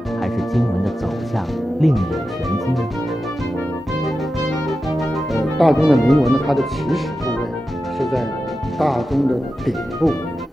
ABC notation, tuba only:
X:1
M:6/8
L:1/8
Q:3/8=126
K:Bb
V:1 name="Tuba" clef=bass
B,,3 F,,3 | B,,3 F,,3 | B,,,3 F,,3 | B,,,3 F,,3 |
E,,3 E,,3 | E,,3 E,,3 | D,,3 D,,3 | E,,3 B,,,3 |
F,,3 C,,3 | F,,3 C,,3 | B,,,3 F,,3 |]